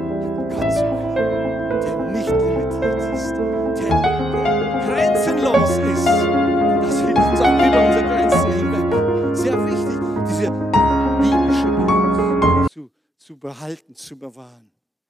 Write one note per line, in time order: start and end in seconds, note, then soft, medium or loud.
0.00 0.62 E2 soft
0.00 0.11 G3 soft
0.00 0.38 C4 soft
0.00 0.24 E4 soft
0.00 0.67 C5 medium
0.00 0.37 E5 medium
0.11 0.32 G3 soft
0.24 0.46 E4 soft
0.38 0.60 C4 soft
0.51 0.65 E4 soft
0.58 2.21 A1 soft
0.58 0.77 E5 medium
0.76 1.00 E4 soft
0.76 1.18 D5 medium
0.92 1.14 C4 soft
1.03 1.27 E4 soft
1.16 1.41 A3 soft
1.16 1.73 C5 medium
1.32 1.55 E4 soft
1.45 1.68 C4 soft
1.59 1.82 E4 soft
1.71 1.95 A3 soft
1.71 2.27 B4 medium
1.86 2.09 E4 soft
1.99 2.22 C4 soft
2.13 2.28 E4 soft
2.27 3.88 C2 soft
2.27 2.84 A4 medium
2.42 2.65 E4 soft
2.56 2.78 C4 soft
2.70 2.92 E4 soft
2.82 3.06 A3 soft
2.82 3.64 C5 medium
2.97 3.19 E4 soft
3.13 3.34 C4 soft
3.25 3.47 E4 soft
3.39 3.60 A3 soft
3.53 3.74 E4 soft
3.66 3.87 C4 soft
3.80 3.92 E4 soft
3.89 5.49 D#2 medium
3.89 4.04 G#5 medium
4.04 4.27 G#4 soft
4.04 4.45 F#5 medium
4.19 4.40 C4 medium
4.34 4.54 G#4 medium
4.45 4.68 G#3 soft
4.45 5.00 F5 medium
4.61 4.82 G#4 medium
4.74 4.95 C4 soft
4.88 5.09 G#4 soft
4.98 5.22 G#3 soft
4.98 5.54 D#5 medium
5.15 5.36 G#4 medium
5.27 5.49 C4 medium
5.43 5.55 G#4 medium
5.54 7.15 F2 medium
5.54 6.08 C#5 medium
5.69 5.90 F4 medium
5.82 6.04 C#4 medium
5.96 6.17 F4 medium
6.06 6.30 G#3 medium
6.06 6.89 F5 loud
6.22 6.43 F4 medium
6.34 6.56 C#4 medium
6.47 6.70 F4 medium
6.61 6.84 G#3 medium
6.76 6.98 F4 medium
6.90 7.12 C#4 medium
7.03 7.18 F4 medium
7.16 8.29 C#2 medium
7.16 7.45 G#5 loud
7.32 7.54 F4 medium
7.44 7.69 C#4 medium
7.44 7.59 F#5 loud
7.59 7.83 F4 soft
7.59 7.74 F5 medium
7.73 7.98 G#3 medium
7.73 8.32 D#5 medium
7.89 8.12 F4 medium
8.04 8.27 C#4 soft
8.19 8.33 F4 soft
8.32 8.91 F2 medium
8.32 8.92 C#5 medium
8.47 8.71 F4 soft
8.62 8.86 C#4 soft
8.78 8.92 F4 soft
8.92 10.11 G#2 medium
8.92 9.53 A#4 medium
9.08 9.32 F4 soft
9.23 9.47 C#4 soft
9.38 9.63 F4 soft
9.53 9.78 G#3 soft
9.53 10.45 G#4 medium
9.71 9.95 F4 soft
9.86 10.10 C#4 soft
10.02 10.16 F4 soft
10.16 10.74 G#2 medium
10.31 10.55 D#4 soft
10.47 10.70 C4 soft
10.61 10.75 D#4 soft
10.74 12.41 C#2 medium
10.74 11.33 A#5 loud
10.90 11.13 C#4 medium
11.05 11.19 C4 soft
11.19 11.42 C#4 medium
11.32 11.57 F4 medium
11.32 11.89 G#5 medium
11.48 11.71 C#4 medium
11.63 11.85 G#3 soft
11.78 11.91 F#3 soft
11.88 12.12 G#3 medium
11.88 12.43 C#6 loud
12.04 12.25 C#4 medium
12.18 12.39 G#4 medium
12.30 12.44 C#4 medium
12.42 12.68 F1 medium
12.42 12.68 F2 medium
12.42 12.68 C6 loud
12.56 12.68 C#4 medium